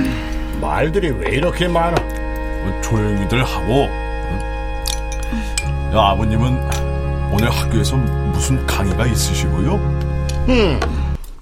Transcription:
Already playing: D#3 A#3 D#4 G4
0.05 G#1 D#4 A#4 C5 G#5
5.62 C#2 C#3 F4 G#4 C#5
5.79 C#4
5.98 F3
6.33 C#3
6.51 G#4
6.68 F3
6.85 C#4
7.02 C#3
7.20 C#4
7.38 F3
7.72 C#3
7.90 G#4
8.08 F3
8.25 C#4
8.42 C#3 C5
8.59 C#4
8.77 F3
9.12 C#3
9.29 G#4
9.47 F3
9.64 C#4
9.82 C#3
10.00 C#4
10.18 F3
10.52 C#3
10.69 G#4
10.86 F3
11.04 C#4

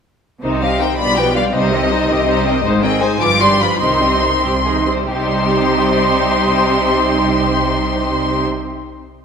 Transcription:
0.43 C2 C3 D#3 D#4 C5
0.61 G3 C4 G4 D#5 F5
0.79 D#3 D#4 C5 G5
0.97 B1 B2 G3 D4 F4 D5 B5
1.16 F3 B3 G4 B4 G5
1.35 G3 D4 F4 D5 F5
1.53 C2 C3 G3 D#4 C5 D#5
1.72 D#3 C4 G4 D#5
1.91 G3 D#4 C5
2.09 C2 C3 D#3 C4 G4 D#5
2.28 G3 D#4 C5
2.46 D#3 C4 G4 D#5
2.64 G#1 G#2 G#3 D#4 C5
2.82 D#3 C4 G#4 D#5 G5
3.02 G#3 D#4 C5 G#5
3.21 G1 G2 F3 F4 B4 D6
3.41 G3 D4 G4 D5 C6
3.61 F3 F4 B4 B5
3.81 C2 C3 D#3 D#4 C5 C6
4.01 G3 C4 G4 D#5
4.22 D#3 D#4 C5
4.44 C2 C3 G3 C4 G4
4.65 D#3 D#4 G#4
4.87 G3 C4 C5
5.10 C2 C3 G3 D#4 G4 C5 C6

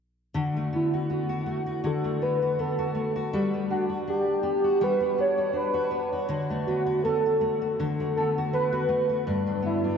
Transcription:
0.34 D3 F#4
0.57 A3
0.73 B3 E4
0.94 F#4
1.10 B3 F#4
1.29 F#4
1.46 A3
1.66 F#4
1.84 D3 F#4 A4
2.04 A3
2.22 B3 B4
2.42 F#4
2.59 B3 A4
2.79 F#4
2.95 A3
3.16 F#4
3.33 G3 F#4
3.54 B3
3.70 D4 F#4
3.89 F#4
4.08 D4 G4
4.43 B3
4.64 F#4
4.81 G3 F#4 B4
5.00 B3
5.18 D4 C#5
5.38 F#4
5.53 D4 B4
5.74 F#4
5.91 B3
6.13 F#4
6.29 D3 F#4
6.50 A3
6.67 B3 F#4
6.86 F#4
7.04 B3 A4
7.26 F#4
7.41 A3
7.62 F#4
7.80 D3 F#4
8.00 A3
8.16 B3 A4
8.38 F#4
8.53 B3 B4
8.72 F#4
8.89 A3
9.09 F#4
9.27 G2 D4
9.47 F#3
9.62 B3 E4
9.84 D4

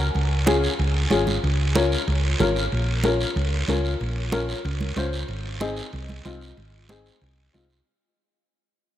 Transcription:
Already playing: A#5
0.15 C#2, high conga, long guiro
0.46 C#4 F4 G#4, high conga, short guiro
0.64 short guiro
0.79 C#2, high conga, long guiro
1.10 G#1 C#4 F4 G#4, high conga, short guiro
1.27 high conga, short guiro
1.43 C#2, high conga, long guiro
1.75 C#4 F4 A#4, high conga, short guiro
1.92 short guiro
2.08 C#2, high conga, long guiro
2.39 G#1 C#4 F4 A#4, high conga, low conga, short guiro
2.56 short guiro
2.72 A#1, high conga, long guiro
3.04 C#4 F4 A#4, high conga, short guiro
3.21 short guiro
3.36 C#2, high conga, long guiro
3.68 C#2 C#4 F4 A#4, high conga, short guiro
3.85 short guiro
4.01 A#1, high conga, long guiro
4.32 C#4 F4 A#4, high conga, short guiro
4.49 short guiro
4.65 C#2, high conga, long guiro
4.81 high conga
4.96 C#2 C#4 F4 C5, high conga, short guiro
5.13 short guiro
5.28 G#1, high conga, long guiro
5.60 C4 D#4 G#4, high conga, short guiro
5.77 short guiro
5.93 C2, high conga, long guiro
6.09 high conga
6.25 C2 C4 D#4 F4, high conga, short guiro
6.41 short guiro
6.57 G#1, high conga, long guiro
6.89 C4 D#4 G#4, high conga, short guiro
7.06 short guiro
7.22 C2, high conga, long guiro
7.53 C2 C4 D#4 F4, high conga, short guiro
7.70 short guiro

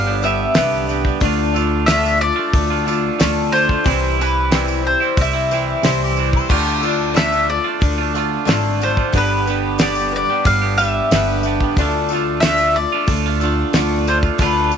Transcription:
Already playing: G1 G3 D4 G4 B4 F5
0.07 G3 B3 D4 G4
0.22 G3 B3 D4 G4 B4 E5, tambourine
0.54 C2 G2 D3 G3 B3 D4 G4 B4, snare, open hi-hat, tambourine
0.73 tambourine
0.88 G3 B3 D4 G4, tambourine
1.04 G3 B3 D4 G4, kick, tambourine
1.20 D2 D3 A3 D4 A4, kick, open hi-hat
1.25 F4
1.53 D3 A3 D4 F4 A4, tambourine
1.86 D3 A3 D4 F4 E5, snare, open hi-hat, tambourine
1.91 A4
2.03 A3 D4 F4, tambourine
2.20 D4 F4 A4 D5, muted clean electric guitar stroke
2.36 A3 D4 F4
2.53 D2 A3 D4 F4 A4, kick, open hi-hat
2.70 A3 D4 F4
2.85 D3 A3 D4 F4 A4, tambourine
3.19 D2 D3 A3 D4 F4 A4, snare, open hi-hat, tambourine
3.52 D3 A3 D4 F4 C5, tambourine
3.69 A3 D4 F4, kick, tambourine
3.84 C2 C3 E3 G3 C4 E4 C5, kick, open hi-hat, tambourine
4.04 tambourine
4.18 E3 G3 C4 E4 B4, tambourine
4.22 E4
4.51 C3 E3 G3 C4 E4, snare, open hi-hat, tambourine
4.67 G3 C4 E4, tambourine
4.84 G3 C4 E4 C5, muted clean electric guitar stroke
5.00 G3 C4 E4, tambourine
5.17 C2 G3 C4 E4 C5, kick, open hi-hat, tambourine
5.21 E5
5.33 G3 C4 E4, tambourine
5.51 E3 G3 C4 E4 C5, tambourine
5.83 C2 C3 E3 G3 C4 E4 C5, snare, open hi-hat, tambourine
6.03 G4
6.16 E3 G3 C4 D4 E4, tambourine
6.31 G3 C4 E4, kick, tambourine
6.36 C5
6.48 D2 D3 A3 D4 F4 G4 A4, kick, crash
6.81 D3 A3 D4 A4, tambourine
6.85 D4 F4
7.14 D3 A3 D4 F4 A4 E5, snare, open hi-hat, tambourine
7.32 A3 D4 F4, tambourine
7.48 D4 F4 A4 D5, muted clean electric guitar stroke
7.64 A3 D4 F4
7.80 D2 A3 D4 F4 A4, kick, open hi-hat
7.98 A3 D4 F4
8.13 D3 A3 A4, tambourine
8.17 D4 F4
8.46 G#1 D3 A3 D4 A4, snare, open hi-hat, tambourine
8.51 F4
8.65 tambourine
8.81 D3 A3 D4 F4 C5, tambourine
8.97 A3 D4 F4, kick, tambourine
9.14 G1 G2 D3 G3 B3 D4 G4 B4, kick, open hi-hat
9.46 G3 B3 D4 G4 B4, tambourine
9.79 G2 D3 G3 B3 G4 B4 D5, snare, open hi-hat, tambourine
9.83 D4 G4
9.95 D4 G4, tambourine
9.99 G3 B3
10.12 D4 G4 B4, muted clean electric guitar stroke
10.16 D5
10.30 G3 B3 D4 G4
10.44 G1 G3 D4 G4 B4 F5, kick, open hi-hat
10.61 G3 B3 D4 G4
10.78 G3 B3 D4 G4 B4 E5, tambourine
11.11 G1 G2 D3 G3 B3 D4 G4 B4, snare, open hi-hat, tambourine
11.28 tambourine
11.43 G3 B3 D4, tambourine
11.47 G4
11.60 G3 B3 D4 G4, kick, tambourine
11.76 D2 D3 A3 D4 A4, kick, open hi-hat
11.81 F4
12.09 D3 A4, tambourine
12.13 A3 D4 F4
12.40 D3 A3 E5, snare, open hi-hat, tambourine
12.45 D4 F4 A4
12.58 D4 F4, tambourine
12.63 A3
12.74 D4 F4 A4 D5, muted clean electric guitar stroke
12.92 A3 D4 F4
13.07 D2 A3 D4 F4 A4, kick, open hi-hat
13.26 A3 D4 F4
13.40 D3 A3 A4, tambourine
13.44 D4 F4
13.73 D2 D3 A3 A4, snare, open hi-hat, tambourine
13.78 D4 F4
13.92 tambourine
14.07 D3 A3 D4 F4 C5, tambourine
14.23 D4 F4, kick, tambourine
14.27 A3
14.38 D2 D3 A3 D4 F4 A4 B4, kick, open hi-hat, tambourine
14.56 tambourine
14.72 D3 A3 F4 A4, tambourine

